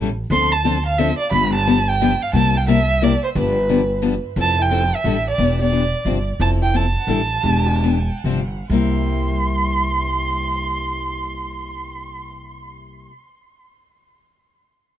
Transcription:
Already playing: A1
0.30 D2 D3 F3 C4 D4 A4 C6
0.52 A5
0.64 D3 F3 C4 D4 A4
0.86 F5
0.98 D3 F3 C4 D4 A4 E5
1.18 D5
1.31 G1 D3 F3 B3 D4 G4 B5
1.55 A5
1.67 D3 F3 B3 D4 G4
1.89 G5
2.01 D3 F3 B3 D4 G4
2.22 F5
2.33 C2 C3 G3 A#3 E4 G4 A5
2.57 G5
2.67 C3 G3 A#3 E4 G4 E5
3.01 C3 G3 A#3 E4 G4 D5
3.24 C5
3.35 G1 D3 F3 B3 D4 G4 B4
3.69 D3 F3 B3 D4 G4
4.02 D3 F3 B3 D4 G4
4.36 F1 F3 C4 E4 A4
4.41 A5
4.58 C4 E4 A4
4.62 G5
4.71 F3 C4 E4 A4
4.95 E5
5.04 A1 D3 G3 D4 E4 A4
5.30 D5
5.38 E1 E3 B3 D4 G4
5.59 B3 D4 G4 D5
5.72 E3 B3 D4 G4
6.05 G1 C3 F3 C4 D4 G4
6.40 F1 F3 C4 E4 A4 A5
6.60 C4 E4 A4 G5
6.74 F3 C4 E4 A4 A5
7.07 A1 D3 G3 D4 E4 A4
7.43 E1 E3 B3 D4 G4
7.66 B3 D4 G4
7.84 E3 B3 D4 G4
8.24 G1 C3 F3 C4 D4 G4
8.70 C2 C3 G3 A#3 E4 C6
8.74 G4

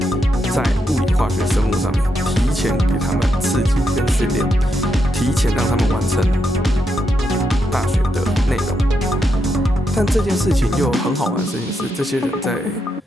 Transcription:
Already playing: F#3 C#4 F#4 F#5
0.01 F#2 G#4, open hi-hat
0.12 G#1, closed hi-hat, high woodblock
0.23 C#4, kick, closed hi-hat
0.33 B1 F#3, open hi-hat, high woodblock
0.44 B1 F#3, open hi-hat
0.55 B1, closed hi-hat
0.65 G#3, kick, snare, closed hi-hat, high woodblock
0.76 F#1 A3, closed hi-hat
0.87 F#1, open hi-hat, high woodblock
0.98 F#1 C#4, closed hi-hat
1.08 F#3 G#3, kick, closed hi-hat
1.19 F#1 F#3, closed hi-hat, high woodblock
1.30 F#1, open hi-hat
1.39 F#1 G#3 C#5, snare, closed hi-hat, high woodblock
1.51 G#3, kick, snare, closed hi-hat
1.62 F#1 F#3, closed hi-hat
1.73 F#1 G#4, open hi-hat, high woodblock
1.83 F#1, closed hi-hat
1.94 C#4, kick, closed hi-hat, high woodblock
2.05 F#1 F#3, closed hi-hat
2.15 F#1 F#3, open hi-hat
2.26 F#1, closed hi-hat, high woodblock
2.37 G#3, kick, snare, closed hi-hat
2.48 F#1 A3, closed hi-hat, high woodblock
2.58 F#1, open hi-hat
2.69 F#1 C#4, closed hi-hat
2.80 F#3, kick, closed hi-hat, high woodblock
2.90 F#1 F#3, closed hi-hat
3.01 F#1, open hi-hat, high woodblock
3.12 F#1 G#3, closed hi-hat
3.23 G#3, kick, snare, closed hi-hat
3.33 F#1 F#3, closed hi-hat, high woodblock
3.44 F#2 G#4, open hi-hat
3.55 G#1, high woodblock
3.65 C#4, kick, closed hi-hat
3.76 B1 F#3, open hi-hat
3.87 F#1 F#3, open hi-hat, high woodblock
3.98 F#1 F#4, closed hi-hat
4.08 A3, kick, snare, closed hi-hat, high woodblock
4.19 F#1 G#3, closed hi-hat
4.30 F#1, open hi-hat
4.40 F#1 F#3, closed hi-hat, high woodblock
4.51 F#3 C#4, kick, closed hi-hat, high woodblock
4.62 F#1 F#3, closed hi-hat
4.73 F#1, open hi-hat
4.82 F#1 G#3 F#5, snare, closed hi-hat, high woodblock
4.94 G#3, kick, snare, closed hi-hat
5.05 F#1 F#3, closed hi-hat, high woodblock
5.15 F#1 G#4, open hi-hat
5.26 F#1, closed hi-hat
5.37 C#4, kick, closed hi-hat, high woodblock
5.48 F#1 G#4, closed hi-hat
5.58 F#1 F#3, open hi-hat, high woodblock
5.69 F#1, closed hi-hat
5.80 G#3, kick, snare, closed hi-hat
5.90 F#1 A3, closed hi-hat, high woodblock
6.01 F#1, open hi-hat
6.12 F#1 C#4, closed hi-hat, high woodblock
6.23 F#3, kick, closed hi-hat
6.33 F#1 F#3, closed hi-hat
6.44 F#1, open hi-hat, high woodblock
6.55 F#1 G#3, closed hi-hat
6.65 G#3, kick, snare, closed hi-hat, high woodblock
6.76 F#1 F#3, closed hi-hat
6.87 F#2 G#4, open hi-hat
6.98 G#1, closed hi-hat, high woodblock
7.08 C#4, kick, closed hi-hat
7.19 B1 G#4, open hi-hat, high woodblock
7.30 B1 F#3, open hi-hat
7.40 B1, closed hi-hat
7.51 G#3, kick, snare, closed hi-hat, high woodblock
7.62 F#1 A3, closed hi-hat
7.73 F#1, open hi-hat, high woodblock
7.83 F#1 C#4, closed hi-hat
7.94 F#3 G#3, kick, closed hi-hat
8.05 F#1 F#3, closed hi-hat, high woodblock
8.15 F#1, open hi-hat
8.24 F#1 G#3 B5, snare, closed hi-hat, high woodblock
8.37 G#3, kick, snare, closed hi-hat
8.48 F#1 F#3, closed hi-hat
8.58 F#1 G#4, open hi-hat, high woodblock
8.69 F#1, closed hi-hat
8.80 C#4, kick, closed hi-hat, high woodblock
8.90 F#1 G#4, closed hi-hat
9.01 F#1 F#3, open hi-hat
9.12 F#1, closed hi-hat, high woodblock
9.23 G#3, kick, snare, closed hi-hat
9.33 F#1 A3, closed hi-hat, high woodblock
9.44 F#1, open hi-hat
9.55 F#1 C#4, closed hi-hat
9.65 F#3, kick, closed hi-hat, high woodblock
9.76 F#1 F#3, closed hi-hat
9.87 F#1, open hi-hat, high woodblock
9.98 F#1 G#3, closed hi-hat
10.08 G#3, kick, snare, closed hi-hat
10.19 F#1 F#3, closed hi-hat, high woodblock
10.30 F#2 G#4, snare, open hi-hat
10.40 G#1, closed hi-hat, high woodblock
10.51 C#4, kick, closed hi-hat
10.62 B1 G#4, open hi-hat
10.73 C#2 F3, open hi-hat, high woodblock
10.83 C#2, closed hi-hat
10.94 F#3, snare, closed hi-hat, high woodblock
11.05 C#4, closed hi-hat
11.15 open hi-hat
11.26 F#3, closed hi-hat, high woodblock
11.37 F#3 C#4, crash, downlifter
11.48 F#3, high woodblock
11.58 closed hi-hat
11.69 G#3
11.80 G#3 C#5, high woodblock
11.90 F#3
12.01 G#4, closed hi-hat, high woodblock
12.12 closed hi-hat
12.23 C#4
12.33 G#4, high woodblock
12.44 F#3, closed hi-hat
12.55 high woodblock
12.65 G#3, closed hi-hat
12.76 A3
12.87 closed hi-hat, high woodblock

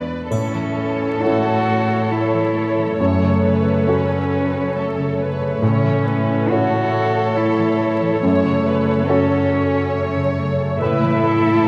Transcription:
Already playing: E2 B3 D4 B4
0.29 A2 C#4 A4 C#5, triangle
0.54 E3
0.78 A3
1.01 C#4
1.22 C#4 E4 F#4 A4 C#5
1.47 C#4
1.68 C#5
1.90 C#4
2.11 A3 E4
2.34 E3
2.56 A3
2.78 E3
2.97 F#2 A3 C#5
3.22 C#3
3.44 A3 B4
3.65 C#4
3.87 C#4 F#4 A4 C#5
4.09 C#4
4.31 C#5
4.53 C#4
4.76 A3 A4
4.98 C#3
5.19 A3 B4
5.41 C#3
5.60 A2 C#4 A4 C#5
5.84 E3
6.06 A3 B4
6.29 C#4
6.50 C#4 E4 F#4 A4 C#5
6.74 E4
6.95 C#6
7.37 A3 E4
7.59 E3
7.80 A3
8.02 E3
8.22 F#2 A3 C#5
8.44 C#3
8.66 A3 B4
9.08 C#4 F#4 A4
9.51 C#5
9.95 A3
10.15 C#3
10.38 A3
10.59 C#3
10.79 A2 A3 E4 B4 E5
11.03 E3
11.24 A3 A4

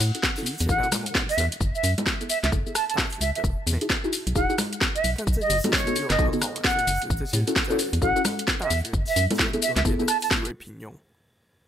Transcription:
0.00 A2, open hi-hat, shaker
0.15 C#4 E4 F#4 A4, closed hi-hat, shaker
0.23 kick, snare, shaker
0.38 C#4 E4 F#4 A4, shaker
0.46 open hi-hat, shaker
0.60 E2, closed hi-hat, shaker
0.69 A1 C#4 E4 F#4 A4 F#5, kick, shaker
0.83 C#4 E4 F#4 A4, shaker
0.92 cross-stick, open hi-hat, high conga, shaker
1.06 closed hi-hat, shaker
1.15 kick, snare, shaker
1.29 E5, closed hi-hat, shaker
1.38 E2, open hi-hat, shaker
1.52 closed hi-hat, shaker
1.61 F#1, kick, shaker
1.75 E5, shaker
1.84 F#2, open hi-hat, shaker
1.98 B3 E4 G#4 A4, closed hi-hat, high conga, shaker
2.06 kick, snare, shaker
2.21 B3 E4 G#4 A4, closed hi-hat, shaker
2.29 E5, open hi-hat, shaker
2.43 C#2 E5, snare, closed hi-hat, shaker
2.52 F#1 B3 E4 G#4 A4, kick, shaker
2.67 B3 E4 G#4 A4, shaker
2.75 A5, cross-stick, open hi-hat, shaker
2.89 A5, closed hi-hat, shaker
2.98 kick, snare, shaker
3.13 closed hi-hat, shaker
3.21 C#2 E5, open hi-hat, shaker
3.35 E5, closed hi-hat, shaker
3.44 E1, kick, shaker
3.67 E2, open hi-hat, shaker
3.81 D#4 E4 F#4 G#4, closed hi-hat, shaker
3.90 kick, snare, shaker
4.04 D#4 E4 F#4 G#4, shaker
4.13 open hi-hat, shaker
4.27 B1, closed hi-hat, shaker
4.35 E1 D#4 E4 F#4 G#4 F#5, kick, shaker
4.50 D#4 E4 F#4 G#4, shaker
4.58 cross-stick, open hi-hat, high conga, shaker
4.73 closed hi-hat, shaker
4.81 kick, snare, shaker
4.95 E5, closed hi-hat, shaker
5.04 B1, open hi-hat, shaker
5.18 closed hi-hat, shaker
5.27 B1, kick, shaker
5.41 D#5, shaker
5.50 F#1, open hi-hat, shaker
5.64 B3 D#4 F#4 A4, closed hi-hat, high conga, shaker
5.73 C#5, kick, snare, shaker
5.87 B3 D#4 F#4 A4, closed hi-hat, shaker
5.96 open hi-hat, shaker
6.10 F#1 D#5, snare, closed hi-hat, shaker
6.19 B1 B3 D#4 F#4 A4, kick, shaker
6.33 B3 D#4 F#4 A4, shaker
6.42 cross-stick, open hi-hat, shaker
6.56 closed hi-hat, shaker
6.64 F#5, kick, snare, shaker
6.79 closed hi-hat, shaker
6.87 F#1, open hi-hat, shaker
7.02 closed hi-hat, shaker
7.10 A1, kick, shaker
7.33 A2, open hi-hat, shaker
7.47 C#4 E4 F#4 A4, closed hi-hat, shaker
7.56 kick, snare, shaker
7.70 C#4 E4 F#4 A4, shaker
7.79 open hi-hat, shaker
7.93 E2, closed hi-hat, shaker
8.02 A1 C#4 E4 F#4 A4 F#5, kick, shaker
8.16 C#4 E4 F#4 A4, shaker
8.25 cross-stick, open hi-hat, high conga, shaker
8.39 closed hi-hat, shaker
8.48 kick, snare, shaker
8.62 E5, closed hi-hat, shaker
8.70 E2, open hi-hat, shaker
8.85 closed hi-hat, shaker
8.93 F#1, kick, shaker
9.08 E5, shaker
9.16 F#2, open hi-hat, shaker
9.30 B3 E4 G#4 A4, closed hi-hat, high conga, shaker
9.39 kick, snare, shaker
9.53 B3 E4 G#4 A4, closed hi-hat, shaker
9.62 E5, open hi-hat, shaker
9.76 C#2 E5, snare, closed hi-hat, shaker
9.85 F#1 B3 E4 G#4 A4, kick, shaker
9.99 B3 E4 G#4 A4, shaker
10.08 A5, cross-stick, open hi-hat, shaker
10.22 A5, closed hi-hat, shaker
10.31 kick, snare, shaker
10.45 closed hi-hat, shaker

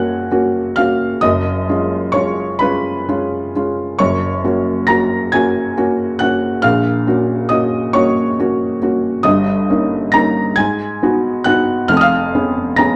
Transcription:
Already playing: F#1 F#2 A#3 C#4 F#4 C#5 F#5 G#5 C#6 F#6 G#6
0.31 A#3 C#4 F#4
0.76 A#3 C#4 F#4 F5 F6
1.21 F#1 F#2 D#5 D#6
1.69 G#3 C#4 F4
2.12 G#3 C#4 F4 C#5 C#6
2.59 G#3 C#4 F4 B4 B5
3.09 G#3 C#4 F4
3.55 G#3 C#4 F4
3.99 F#1 F#2 C#5 C#6
4.44 A#3 C#4 F#4
4.87 A#3 C#4 F#4 A#5 A#6
5.32 A#3 C#4 F#4 G#5 G#6
5.77 A#3 C#4 F#4
6.19 A#3 C#4 F#4 F#5 F#6
6.62 A#1 A#2 F5 F6
7.07 A#3 C#4 F#4
7.49 A#3 C#4 F#4 D#5 D#6
7.93 A#3 C#4 F#4 C#5 C#6
8.39 A#3 C#4 F#4
8.82 A#3 C#4 F#4
9.23 G1 G2 D#5 D#6
9.70 A#3 C#4 D#4
10.12 A#3 C#4 D#4 A#5 A#6
10.56 G#2 G#5 G#6
11.03 B3 D#4 F#4
11.44 B3 D#4 F#4 F#5 F#6
11.88 F1 F2 F6
11.97 D#6
12.01 F5 F6
12.35 B3 C#4 G#4
12.76 B3 C#4 G#4 A#5 A#6

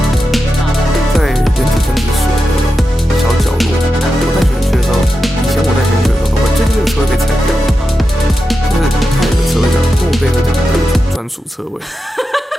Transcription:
Already playing: D1 D4 A4 C#5 E5 B5
0.04 closed hi-hat
0.13 D4 A4 B4 C#5 E5 F#5, kick, closed hi-hat
0.17 closed hi-hat
0.20 closed hi-hat
0.34 snare, closed hi-hat
0.44 D4 A4 C#5 D5 E5 F#5
0.54 closed hi-hat
0.74 E5, closed hi-hat
0.85 D4 A4 C#5 E5 B5
0.95 D5, snare, closed hi-hat
1.15 D1 D4 A4 B4 C#5 F#5, kick, closed hi-hat
1.26 F#5
1.36 closed hi-hat
1.47 D4 A4 B4 C#5 A5, kick
1.56 E5, closed hi-hat
1.67 closed hi-hat
1.77 D4 A4 B4 C#5 F#5, kick, closed hi-hat
1.80 closed hi-hat
1.83 G#5, closed hi-hat
1.97 snare, closed hi-hat
2.08 D4 A4 B4 C#5 F#5
2.17 F#5, closed hi-hat
2.28 D4 A4 B4 C#5 G#5
2.38 closed hi-hat
2.49 D4 A4 B4 C#5 G#5
2.58 closed hi-hat
2.78 D4 G#4 B4 E5 F#5, kick, closed hi-hat, ride
2.99 closed hi-hat
3.10 D4 G#4 B4 E5 B5
3.19 closed hi-hat
3.30 closed hi-hat
3.39 D4 G#4 B4 E5 F#5, kick, closed hi-hat
3.44 closed hi-hat
3.47 closed hi-hat
3.60 snare, closed hi-hat
3.71 D4 G#4 B4 E5 F#5
3.81 closed hi-hat
4.01 C#5, closed hi-hat
4.12 D4 G#4 B4 E5 B5
4.21 B4, snare, closed hi-hat
4.42 F#1 B3 G#4 A4 E5 F#5, kick, closed hi-hat, ride
4.52 C#5
4.62 closed hi-hat
4.73 B3 G#4 A4 E5 A5, kick
4.82 C#5, closed hi-hat
4.94 closed hi-hat
5.03 B3 G#4 A4 E5 F#5, kick, closed hi-hat
5.07 closed hi-hat
5.10 E5, closed hi-hat
5.23 snare, closed hi-hat
5.34 B3 G#4 A4 E5 F#5
5.44 C#5, closed hi-hat
5.64 closed hi-hat
5.75 B3 G#4 A4 E5 A5
5.85 closed hi-hat
6.05 D1 D4 A4 C#5 E5 F#5, kick, closed hi-hat, ride
6.26 closed hi-hat
6.36 D4 A4 C#5 E5 B5
6.46 closed hi-hat
6.57 closed hi-hat
6.66 D4 A4 C#5 E5 F#5, kick, closed hi-hat
6.70 closed hi-hat
6.73 closed hi-hat
6.87 snare, closed hi-hat
6.98 D4 A4 C#5 E5 F#5
7.07 closed hi-hat
7.28 D5, closed hi-hat
7.39 D4 A4 C#5 E5 B5
7.48 C#5, snare, closed hi-hat
7.68 D1 D4 A4 B4 C#5 F#5, kick, closed hi-hat, ride
7.79 E5
7.89 closed hi-hat
8.00 D4 A4 B4 C#5 A5, kick
8.09 D5, closed hi-hat
8.20 closed hi-hat
8.30 D4 A4 B4 C#5 F#5, kick, closed hi-hat
8.33 closed hi-hat
8.37 closed hi-hat
8.41 F#5
8.50 snare, closed hi-hat
8.61 D4 A4 B4 C#5 F#5
8.70 G#5, closed hi-hat
8.91 closed hi-hat
9.02 D4 A4 B4 C#5 A5, snare
9.11 closed hi-hat, mid tom
9.22 snare
9.32 E1 D4 G#4 B4 E5 F#5, kick, closed hi-hat, crash, ride
9.52 closed hi-hat
9.63 D4 G#4 B4 E5 B5
9.72 closed hi-hat
9.83 closed hi-hat
9.93 D4 G#4 B4 E5 F#5, kick, closed hi-hat
9.96 closed hi-hat
10.00 closed hi-hat
10.13 snare, closed hi-hat
10.24 D4 G#4 B4 E5 F#5
10.34 closed hi-hat
10.54 C#5, closed hi-hat
10.65 D4 G#4 B4 E5 B5
10.74 B4, snare, closed hi-hat
10.95 F#1 B3 G#4 A4 E5 F#5, kick, closed hi-hat, ride
11.06 C#5

